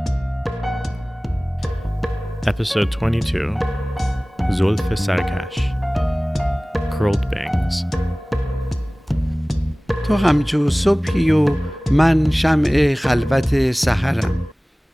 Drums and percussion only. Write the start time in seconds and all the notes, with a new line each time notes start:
0.06 kick, closed hi-hat
0.46 kick, cross-stick
0.85 kick, closed hi-hat
1.24 kick
1.63 kick, cross-stick, closed hi-hat
2.03 kick, cross-stick
2.43 kick, closed hi-hat
2.82 kick
3.21 kick, closed hi-hat
3.61 kick, cross-stick
3.99 kick, open hi-hat
4.39 kick
4.78 kick, cross-stick, closed hi-hat
5.18 kick, cross-stick
5.57 kick, closed hi-hat
5.96 kick
6.35 kick, closed hi-hat
6.75 kick, cross-stick
7.13 kick, closed hi-hat
7.53 kick
7.92 kick, cross-stick, closed hi-hat
8.32 kick, cross-stick
8.71 kick, closed hi-hat
9.11 kick
9.50 kick, closed hi-hat
9.89 kick, cross-stick
10.28 kick, closed hi-hat
10.68 kick
11.07 kick, cross-stick, closed hi-hat
11.47 kick, cross-stick
11.86 kick, closed hi-hat
12.25 kick
12.65 kick, closed hi-hat
13.04 kick, cross-stick
13.43 kick, closed hi-hat
13.83 kick
14.22 kick, cross-stick, closed hi-hat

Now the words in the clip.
Episode 22 Zulf Sarkash Curled Bangs تو همچو صبحی و من شمع خلوت سحرم